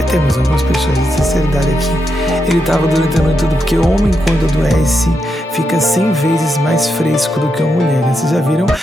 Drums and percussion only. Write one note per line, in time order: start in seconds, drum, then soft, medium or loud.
0.08 closed hi-hat soft
0.30 kick medium
0.30 closed hi-hat medium
0.45 closed hi-hat medium
0.59 closed hi-hat medium
0.74 finger snap loud
0.74 closed hi-hat medium
0.95 closed hi-hat medium
1.18 kick loud
1.18 closed hi-hat medium
1.62 closed hi-hat medium
1.85 closed hi-hat medium
2.07 closed hi-hat medium
2.28 closed hi-hat soft
2.51 finger snap loud
2.51 closed hi-hat medium
2.73 closed hi-hat medium
2.96 closed hi-hat medium
3.16 kick medium
3.16 closed hi-hat medium
3.39 closed hi-hat medium
3.61 closed hi-hat soft
3.83 kick loud
3.83 closed hi-hat medium
3.98 closed hi-hat medium
4.06 kick medium
4.13 closed hi-hat medium
4.27 finger snap loud
4.27 closed hi-hat medium
4.49 closed hi-hat soft
4.71 kick loud
4.71 closed hi-hat medium
8.68 kick loud
8.68 closed hi-hat medium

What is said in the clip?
Temos algumas pessoas de terceira idade aqui. Ele estava durante a noite toda, porque o homem, quando adoece, fica 100 vezes mais fresco do que uma mulher, né? Vocês já viram?